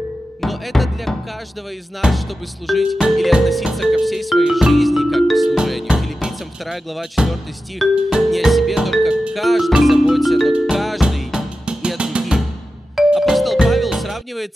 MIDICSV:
0, 0, Header, 1, 4, 480
1, 0, Start_track
1, 0, Tempo, 641711
1, 1527, Time_signature, 4, 2, 24, 8
1, 10632, End_track
2, 0, Start_track
2, 0, Title_t, "Marimba"
2, 0, Program_c, 0, 12
2, 0, Note_on_c, 0, 69, 83
2, 1027, Note_off_c, 0, 69, 0
2, 2013, Note_on_c, 0, 67, 82
2, 2234, Note_off_c, 0, 67, 0
2, 2264, Note_on_c, 0, 69, 82
2, 2427, Note_on_c, 0, 72, 72
2, 2449, Note_off_c, 0, 69, 0
2, 2483, Note_off_c, 0, 72, 0
2, 2489, Note_on_c, 0, 70, 95
2, 2823, Note_off_c, 0, 70, 0
2, 2861, Note_on_c, 0, 69, 85
2, 3224, Note_off_c, 0, 69, 0
2, 3230, Note_on_c, 0, 65, 80
2, 3342, Note_off_c, 0, 65, 0
2, 3364, Note_on_c, 0, 64, 76
2, 3469, Note_off_c, 0, 64, 0
2, 3488, Note_on_c, 0, 62, 86
2, 3692, Note_off_c, 0, 62, 0
2, 3713, Note_on_c, 0, 64, 74
2, 3823, Note_off_c, 0, 64, 0
2, 3844, Note_on_c, 0, 65, 76
2, 3938, Note_off_c, 0, 65, 0
2, 3966, Note_on_c, 0, 69, 84
2, 4876, Note_off_c, 0, 69, 0
2, 5844, Note_on_c, 0, 67, 94
2, 6091, Note_on_c, 0, 69, 84
2, 6092, Note_off_c, 0, 67, 0
2, 6314, Note_on_c, 0, 70, 112
2, 6336, Note_off_c, 0, 69, 0
2, 6681, Note_on_c, 0, 69, 91
2, 6691, Note_off_c, 0, 70, 0
2, 7054, Note_off_c, 0, 69, 0
2, 7057, Note_on_c, 0, 65, 80
2, 7175, Note_off_c, 0, 65, 0
2, 7177, Note_on_c, 0, 64, 76
2, 7293, Note_on_c, 0, 62, 92
2, 7295, Note_off_c, 0, 64, 0
2, 7343, Note_off_c, 0, 62, 0
2, 7343, Note_on_c, 0, 60, 67
2, 7393, Note_off_c, 0, 60, 0
2, 7403, Note_on_c, 0, 62, 91
2, 7536, Note_off_c, 0, 62, 0
2, 7546, Note_on_c, 0, 64, 74
2, 7659, Note_off_c, 0, 64, 0
2, 7670, Note_on_c, 0, 65, 74
2, 7781, Note_off_c, 0, 65, 0
2, 7785, Note_on_c, 0, 69, 81
2, 8706, Note_off_c, 0, 69, 0
2, 9707, Note_on_c, 0, 74, 95
2, 9883, Note_off_c, 0, 74, 0
2, 9892, Note_on_c, 0, 74, 66
2, 9936, Note_off_c, 0, 74, 0
2, 9940, Note_on_c, 0, 72, 81
2, 10098, Note_off_c, 0, 72, 0
2, 10107, Note_on_c, 0, 72, 61
2, 10163, Note_off_c, 0, 72, 0
2, 10184, Note_on_c, 0, 70, 87
2, 10632, Note_off_c, 0, 70, 0
2, 10632, End_track
3, 0, Start_track
3, 0, Title_t, "Frame drum"
3, 322, Note_on_c, 9, 64, 64
3, 397, Note_off_c, 9, 64, 0
3, 560, Note_on_c, 9, 64, 84
3, 635, Note_off_c, 9, 64, 0
3, 801, Note_on_c, 9, 64, 63
3, 876, Note_off_c, 9, 64, 0
3, 1522, Note_on_c, 9, 64, 91
3, 1597, Note_off_c, 9, 64, 0
3, 2248, Note_on_c, 9, 64, 76
3, 2323, Note_off_c, 9, 64, 0
3, 2486, Note_on_c, 9, 64, 87
3, 2560, Note_off_c, 9, 64, 0
3, 2730, Note_on_c, 9, 64, 67
3, 2804, Note_off_c, 9, 64, 0
3, 3449, Note_on_c, 9, 64, 85
3, 3524, Note_off_c, 9, 64, 0
3, 4169, Note_on_c, 9, 64, 67
3, 4244, Note_off_c, 9, 64, 0
3, 4411, Note_on_c, 9, 64, 81
3, 4485, Note_off_c, 9, 64, 0
3, 4650, Note_on_c, 9, 64, 64
3, 4725, Note_off_c, 9, 64, 0
3, 5369, Note_on_c, 9, 64, 80
3, 5444, Note_off_c, 9, 64, 0
3, 6076, Note_on_c, 9, 64, 71
3, 6151, Note_off_c, 9, 64, 0
3, 6322, Note_on_c, 9, 64, 82
3, 6397, Note_off_c, 9, 64, 0
3, 6560, Note_on_c, 9, 64, 73
3, 6635, Note_off_c, 9, 64, 0
3, 7270, Note_on_c, 9, 64, 80
3, 7345, Note_off_c, 9, 64, 0
3, 7999, Note_on_c, 9, 64, 70
3, 8074, Note_off_c, 9, 64, 0
3, 8232, Note_on_c, 9, 64, 79
3, 8307, Note_off_c, 9, 64, 0
3, 8479, Note_on_c, 9, 64, 65
3, 8554, Note_off_c, 9, 64, 0
3, 9210, Note_on_c, 9, 64, 69
3, 9284, Note_off_c, 9, 64, 0
3, 9935, Note_on_c, 9, 64, 67
3, 10010, Note_off_c, 9, 64, 0
3, 10168, Note_on_c, 9, 64, 76
3, 10243, Note_off_c, 9, 64, 0
3, 10412, Note_on_c, 9, 64, 64
3, 10487, Note_off_c, 9, 64, 0
3, 10632, End_track
4, 0, Start_track
4, 0, Title_t, "Riq"
4, 1526, Note_on_c, 9, 54, 60
4, 1601, Note_off_c, 9, 54, 0
4, 2132, Note_on_c, 9, 54, 17
4, 2207, Note_off_c, 9, 54, 0
4, 2253, Note_on_c, 9, 54, 52
4, 2328, Note_off_c, 9, 54, 0
4, 2499, Note_on_c, 9, 54, 58
4, 2574, Note_off_c, 9, 54, 0
4, 2737, Note_on_c, 9, 54, 48
4, 2811, Note_off_c, 9, 54, 0
4, 2858, Note_on_c, 9, 54, 20
4, 2932, Note_off_c, 9, 54, 0
4, 2977, Note_on_c, 9, 54, 18
4, 3052, Note_off_c, 9, 54, 0
4, 3100, Note_on_c, 9, 54, 21
4, 3175, Note_off_c, 9, 54, 0
4, 3336, Note_on_c, 9, 54, 19
4, 3411, Note_off_c, 9, 54, 0
4, 3458, Note_on_c, 9, 54, 58
4, 3533, Note_off_c, 9, 54, 0
4, 4061, Note_on_c, 9, 54, 18
4, 4136, Note_off_c, 9, 54, 0
4, 4178, Note_on_c, 9, 54, 47
4, 4252, Note_off_c, 9, 54, 0
4, 4414, Note_on_c, 9, 54, 55
4, 4489, Note_off_c, 9, 54, 0
4, 4664, Note_on_c, 9, 54, 45
4, 4739, Note_off_c, 9, 54, 0
4, 4776, Note_on_c, 9, 54, 18
4, 4851, Note_off_c, 9, 54, 0
4, 4896, Note_on_c, 9, 54, 17
4, 4970, Note_off_c, 9, 54, 0
4, 5021, Note_on_c, 9, 54, 19
4, 5095, Note_off_c, 9, 54, 0
4, 5260, Note_on_c, 9, 54, 17
4, 5335, Note_off_c, 9, 54, 0
4, 5373, Note_on_c, 9, 54, 60
4, 5448, Note_off_c, 9, 54, 0
4, 5966, Note_on_c, 9, 54, 18
4, 6041, Note_off_c, 9, 54, 0
4, 6081, Note_on_c, 9, 54, 49
4, 6156, Note_off_c, 9, 54, 0
4, 6320, Note_on_c, 9, 54, 58
4, 6394, Note_off_c, 9, 54, 0
4, 6558, Note_on_c, 9, 54, 40
4, 6633, Note_off_c, 9, 54, 0
4, 6810, Note_on_c, 9, 54, 19
4, 6885, Note_off_c, 9, 54, 0
4, 6931, Note_on_c, 9, 54, 18
4, 7005, Note_off_c, 9, 54, 0
4, 7173, Note_on_c, 9, 54, 20
4, 7247, Note_off_c, 9, 54, 0
4, 7298, Note_on_c, 9, 54, 65
4, 7373, Note_off_c, 9, 54, 0
4, 7419, Note_on_c, 9, 54, 19
4, 7494, Note_off_c, 9, 54, 0
4, 7537, Note_on_c, 9, 54, 17
4, 7611, Note_off_c, 9, 54, 0
4, 7655, Note_on_c, 9, 54, 18
4, 7730, Note_off_c, 9, 54, 0
4, 7773, Note_on_c, 9, 54, 17
4, 7848, Note_off_c, 9, 54, 0
4, 7889, Note_on_c, 9, 54, 16
4, 7964, Note_off_c, 9, 54, 0
4, 8009, Note_on_c, 9, 54, 47
4, 8083, Note_off_c, 9, 54, 0
4, 8245, Note_on_c, 9, 54, 62
4, 8319, Note_off_c, 9, 54, 0
4, 8484, Note_on_c, 9, 54, 44
4, 8559, Note_off_c, 9, 54, 0
4, 8614, Note_on_c, 9, 54, 17
4, 8688, Note_off_c, 9, 54, 0
4, 8733, Note_on_c, 9, 54, 50
4, 8808, Note_off_c, 9, 54, 0
4, 8860, Note_on_c, 9, 54, 67
4, 8935, Note_off_c, 9, 54, 0
4, 8975, Note_on_c, 9, 54, 79
4, 9049, Note_off_c, 9, 54, 0
4, 9090, Note_on_c, 9, 54, 81
4, 9165, Note_off_c, 9, 54, 0
4, 9207, Note_on_c, 9, 54, 59
4, 9282, Note_off_c, 9, 54, 0
4, 9818, Note_on_c, 9, 54, 15
4, 9893, Note_off_c, 9, 54, 0
4, 9942, Note_on_c, 9, 54, 44
4, 10017, Note_off_c, 9, 54, 0
4, 10180, Note_on_c, 9, 54, 53
4, 10255, Note_off_c, 9, 54, 0
4, 10414, Note_on_c, 9, 54, 44
4, 10488, Note_off_c, 9, 54, 0
4, 10544, Note_on_c, 9, 54, 16
4, 10618, Note_off_c, 9, 54, 0
4, 10632, End_track
0, 0, End_of_file